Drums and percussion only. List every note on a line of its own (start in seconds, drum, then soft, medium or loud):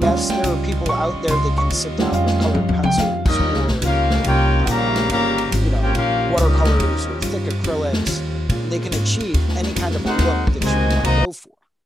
0.01 kick soft
0.01 ride medium
0.15 snare soft
0.29 snare medium
0.29 ride medium
0.43 kick soft
0.43 hi-hat pedal medium
0.43 ride medium
0.72 ride soft
0.86 kick soft
0.86 ride medium
1.28 kick soft
1.28 hi-hat pedal medium
1.28 ride medium
1.70 kick soft
1.70 ride medium
1.98 snare medium
2.12 hi-hat pedal medium
2.26 snare medium
2.40 snare medium
2.55 high tom medium
2.69 high tom medium
2.83 high tom loud
2.97 snare medium
2.97 hi-hat pedal medium
3.25 kick medium
3.25 crash medium
3.40 kick soft
3.54 snare soft
3.68 snare medium
3.82 kick soft
3.82 hi-hat pedal medium
3.82 ride medium
4.10 snare medium
4.24 kick soft
4.24 ride medium
4.67 kick soft
4.67 hi-hat pedal medium
4.67 ride medium
4.96 snare medium
4.96 ride medium
5.09 kick soft
5.09 ride medium
5.38 ride medium
5.52 kick soft
5.52 hi-hat pedal medium
5.52 ride medium
5.94 kick soft
5.94 ride medium
6.37 kick soft
6.37 hi-hat pedal medium
6.37 ride medium
6.65 snare medium
6.65 ride medium
6.79 kick soft
6.79 ride medium
7.22 kick soft
7.22 hi-hat pedal medium
7.22 ride medium
7.50 ride medium
7.64 kick soft
7.64 ride medium
7.93 snare medium
8.07 kick soft
8.07 hi-hat pedal medium
8.07 ride medium
8.49 kick soft
8.49 ride medium
8.92 kick soft
8.92 hi-hat pedal medium
8.92 ride medium
9.20 ride medium
9.34 kick soft
9.34 ride medium
9.48 snare soft
9.62 snare medium
9.76 kick soft
9.76 hi-hat pedal medium
9.76 ride medium
9.91 snare soft
10.05 snare medium
10.19 kick soft
10.19 snare soft
10.19 ride medium
10.47 kick medium
10.61 kick soft
10.61 hi-hat pedal medium
10.61 ride medium
10.90 snare soft
10.90 ride medium
11.04 kick soft
11.04 ride medium